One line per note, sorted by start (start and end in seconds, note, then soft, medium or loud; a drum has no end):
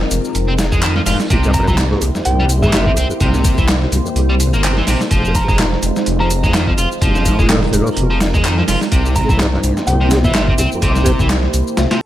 0.00 1.27 G#3 medium
0.00 1.27 C4 medium
0.00 1.27 D#4 medium
0.00 1.27 F4 medium
0.00 1.28 A#4 medium
0.00 snare medium
0.11 0.20 F1 loud
0.11 closed hi-hat medium
0.11 open hi-hat medium
0.11 shaker medium
0.25 shaker soft
0.35 0.74 F1 medium
0.35 closed hi-hat medium
0.35 shaker soft
0.48 0.53 C4 medium
0.59 snare loud
0.59 closed hi-hat medium
0.59 open hi-hat medium
0.59 shaker medium
0.72 1.00 F2 loud
0.72 0.81 G#3 loud
0.72 kick loud
0.72 shaker soft
0.82 0.94 D#3 medium
0.82 clap loud
0.82 closed hi-hat medium
0.82 shaker soft
0.96 1.00 F3 medium
0.96 snare soft
1.06 1.15 F1 loud
1.06 1.16 F4 medium
1.06 snare medium
1.06 open hi-hat medium
1.06 shaker medium
1.20 snare medium
1.20 shaker soft
1.30 1.60 C2 loud
1.30 1.66 C3 medium
1.30 5.07 A#3 medium
1.30 5.07 E4 medium
1.30 5.07 G4 medium
1.30 6.98 C5 medium
1.30 kick loud
1.30 closed hi-hat medium
1.30 shaker soft
1.44 shaker soft
1.54 1.62 A#5 medium
1.54 kick loud
1.54 closed hi-hat medium
1.54 open hi-hat medium
1.54 shaker medium
1.67 1.96 C2 loud
1.67 1.75 E3 medium
1.67 1.74 A#5 medium
1.67 kick loud
1.67 shaker soft
1.78 snare loud
1.78 clap loud
1.78 closed hi-hat medium
1.78 shaker soft
1.91 snare soft
2.01 2.10 C2 loud
2.01 closed hi-hat medium
2.01 open hi-hat medium
2.01 shaker medium
2.15 snare medium
2.15 shaker soft
2.25 2.64 C2 medium
2.25 2.39 G5 medium
2.25 closed hi-hat medium
2.25 shaker soft
2.40 2.44 G3 medium
2.49 closed hi-hat medium
2.49 open hi-hat medium
2.49 shaker medium
2.62 2.91 G1 loud
2.62 2.72 E3 loud
2.62 3.10 E5 loud
2.62 kick loud
2.62 shaker soft
2.73 2.85 A#2 medium
2.73 snare loud
2.73 clap loud
2.73 closed hi-hat medium
2.73 shaker soft
2.86 2.91 C3 medium
2.86 kick loud
2.97 3.05 C2 loud
2.97 3.07 C4 medium
2.97 closed hi-hat medium
2.97 open hi-hat medium
2.97 shaker medium
3.10 shaker soft
3.20 3.50 C2 loud
3.20 3.57 C3 medium
3.20 kick loud
3.20 closed hi-hat medium
3.20 shaker soft
3.34 snare soft
3.34 shaker soft
3.45 kick loud
3.45 closed hi-hat medium
3.45 open hi-hat medium
3.45 shaker medium
3.58 3.86 C2 loud
3.58 3.65 E3 medium
3.58 kick loud
3.58 shaker soft
3.68 snare loud
3.68 clap loud
3.68 closed hi-hat medium
3.68 shaker soft
3.82 snare soft
3.92 4.00 C2 loud
3.92 closed hi-hat medium
3.92 open hi-hat medium
3.92 shaker medium
4.06 shaker soft
4.15 4.55 C2 medium
4.15 closed hi-hat medium
4.15 shaker soft
4.29 4.34 G3 medium
4.40 closed hi-hat medium
4.40 open hi-hat medium
4.40 shaker medium
4.53 4.81 G1 loud
4.53 4.61 A#3 medium
4.53 shaker soft
4.64 4.76 C3 medium
4.64 clap loud
4.64 closed hi-hat medium
4.64 shaker soft
4.77 4.85 E3 medium
4.77 snare soft
4.87 4.96 A#1 medium
4.87 4.99 C3 medium
4.87 snare medium
4.87 open hi-hat medium
4.87 shaker medium
5.01 snare medium
5.01 shaker soft
5.11 5.40 F1 loud
5.11 5.47 F3 medium
5.11 8.89 G#3 medium
5.11 8.89 C4 medium
5.11 8.89 D#4 medium
5.11 8.88 F4 medium
5.11 kick loud
5.11 closed hi-hat medium
5.11 shaker soft
5.25 shaker soft
5.35 5.44 A#5 medium
5.35 kick loud
5.35 closed hi-hat medium
5.35 open hi-hat medium
5.35 shaker medium
5.48 5.76 F1 loud
5.48 5.56 G#3 medium
5.48 5.55 A#5 medium
5.48 kick loud
5.48 shaker soft
5.59 snare loud
5.59 clap loud
5.59 closed hi-hat medium
5.59 shaker soft
5.72 snare soft
5.82 5.91 F1 loud
5.82 closed hi-hat medium
5.82 open hi-hat medium
5.82 shaker medium
5.96 snare medium
5.96 shaker soft
6.06 6.45 F1 medium
6.06 closed hi-hat medium
6.06 shaker soft
6.20 6.28 F3 medium
6.20 6.54 A#5 medium
6.30 closed hi-hat medium
6.30 open hi-hat medium
6.30 shaker medium
6.43 6.72 F2 loud
6.43 6.53 G#3 loud
6.43 kick loud
6.43 shaker soft
6.54 6.66 D#3 medium
6.54 snare loud
6.54 clap loud
6.54 closed hi-hat medium
6.54 shaker soft
6.67 6.72 F3 medium
6.67 kick loud
6.78 6.86 F1 loud
6.78 6.88 F4 medium
6.78 closed hi-hat medium
6.78 open hi-hat medium
6.78 shaker medium
6.92 shaker soft
7.02 7.31 F1 loud
7.02 7.38 F3 medium
7.02 8.90 A#4 medium
7.02 kick loud
7.02 closed hi-hat medium
7.02 shaker soft
7.15 snare soft
7.15 shaker soft
7.25 kick loud
7.25 closed hi-hat medium
7.25 open hi-hat medium
7.25 shaker medium
7.39 7.67 F1 loud
7.39 7.46 G#3 medium
7.39 kick loud
7.39 shaker soft
7.49 snare loud
7.49 clap loud
7.49 closed hi-hat medium
7.49 shaker soft
7.63 snare medium
7.73 7.81 F1 loud
7.73 closed hi-hat medium
7.73 open hi-hat medium
7.73 shaker medium
7.87 shaker soft
7.97 8.36 F1 medium
7.97 closed hi-hat medium
7.97 shaker soft
8.10 8.18 F3 medium
8.20 snare loud
8.20 closed hi-hat medium
8.20 open hi-hat medium
8.20 shaker medium
8.34 8.62 F2 loud
8.34 8.43 G#3 loud
8.34 kick loud
8.34 shaker soft
8.44 8.56 D#3 medium
8.44 clap loud
8.44 closed hi-hat medium
8.44 shaker soft
8.58 8.63 F3 medium
8.58 snare soft
8.68 8.77 F1 loud
8.68 8.78 F4 medium
8.68 snare soft
8.68 open hi-hat medium
8.68 shaker medium
8.81 snare medium
8.81 shaker soft
8.92 9.21 C2 loud
8.92 9.28 C3 medium
8.92 12.01 A#3 medium
8.92 12.01 E4 medium
8.92 12.01 G4 medium
8.92 12.01 C5 medium
8.92 kick loud
8.92 closed hi-hat medium
8.92 shaker soft
9.06 shaker soft
9.16 9.24 A#5 medium
9.16 kick loud
9.16 closed hi-hat medium
9.16 open hi-hat medium
9.16 shaker medium
9.28 9.57 C2 loud
9.28 9.37 E3 medium
9.28 9.36 A#5 medium
9.28 kick loud
9.28 shaker soft
9.39 snare loud
9.39 clap loud
9.39 closed hi-hat medium
9.39 shaker soft
9.53 snare soft
9.63 9.72 C2 loud
9.63 closed hi-hat medium
9.63 open hi-hat medium
9.63 shaker medium
9.77 snare medium
9.77 shaker soft
9.87 10.26 C2 medium
9.87 10.01 G5 loud
9.87 closed hi-hat medium
9.87 shaker soft
10.01 10.08 C3 medium
10.11 snare loud
10.11 closed hi-hat medium
10.11 open hi-hat medium
10.11 shaker medium
10.24 10.53 G1 loud
10.24 10.34 E3 loud
10.24 10.72 E5 loud
10.24 kick loud
10.24 shaker soft
10.35 10.47 A#2 medium
10.35 snare loud
10.35 clap loud
10.35 closed hi-hat medium
10.35 shaker soft
10.48 10.53 C3 medium
10.48 kick loud
10.58 10.67 C2 loud
10.58 10.69 C4 medium
10.58 closed hi-hat medium
10.58 open hi-hat medium
10.58 shaker medium
10.72 shaker soft
10.82 11.12 C2 loud
10.82 11.18 C3 medium
10.82 kick loud
10.82 closed hi-hat medium
10.82 shaker soft
10.96 snare soft
10.96 shaker soft
11.06 kick loud
11.06 closed hi-hat medium
11.06 open hi-hat medium
11.06 shaker medium
11.19 11.48 C2 loud
11.19 11.27 E3 medium
11.19 kick loud
11.19 shaker soft
11.29 snare loud
11.29 clap loud
11.29 closed hi-hat medium
11.29 shaker soft
11.43 snare soft
11.53 11.62 C2 loud
11.53 closed hi-hat medium
11.53 open hi-hat medium
11.53 shaker medium
11.67 shaker soft
11.77 11.86 C2 medium
11.77 snare loud
11.77 closed hi-hat medium
11.77 shaker soft
11.91 11.99 C3 medium
11.91 snare loud
11.91 closed hi-hat medium